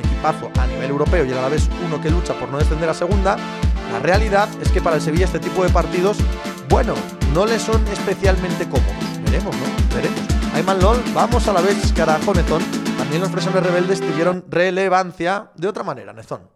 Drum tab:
HH |----------------|----------------|xxoxxxoxxxoxxxox|xxoxxxoxxxoxxxox|
SH |----------------|----------------|----------------|----------------|
SD |o---o---o---o---|o---o---o---o---|o---o---o---o-o-|o-o-o-o-o-o-o-o-|
BD |o---o---o---o---|o---o---o---o---|o---o---o---o---|o---o---o---o---|

HH |xxoxxxoxxxoxxxox|xxoxxxoxxxoxxxox|xxoxxxox--------|
SH |----------------|xxxxxxxxxxxxxxxx|xxxxxxxx--------|
SD |o-o-o-o-o-oooooo|oooooooooooooooo|oooooo----------|
BD |o---o---o---o---|o---o---o---o---|o---------------|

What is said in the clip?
equipazo a nivel europeo y el Alavés uno que lucha por no descender a segunda, la realidad es que para el Sevilla este tipo de partidos, bueno, no le son especialmente cómodos. Veremos, ¿no? Veremos. Ayman LOL, vamos a la vez, carajo, Nezón. También los fresones rebeldes tuvieron relevancia de otra manera, Nezón.